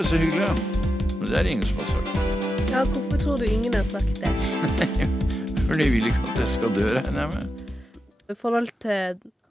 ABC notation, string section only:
X:1
M:4/4
L:1/16
Q:"Swing 16ths" 1/4=114
K:Gmix
V:1 name="String section"
[DFGc] z [DFGc] z8 z2 [DFGc] z [DFGc] | [DEGB] z [DEGB] z12 z | [CEGA] z [CEGA] z8 z2 [CEGA] z [CEGA] | [CEGB] z [CEGB] z12 [CEGB] |]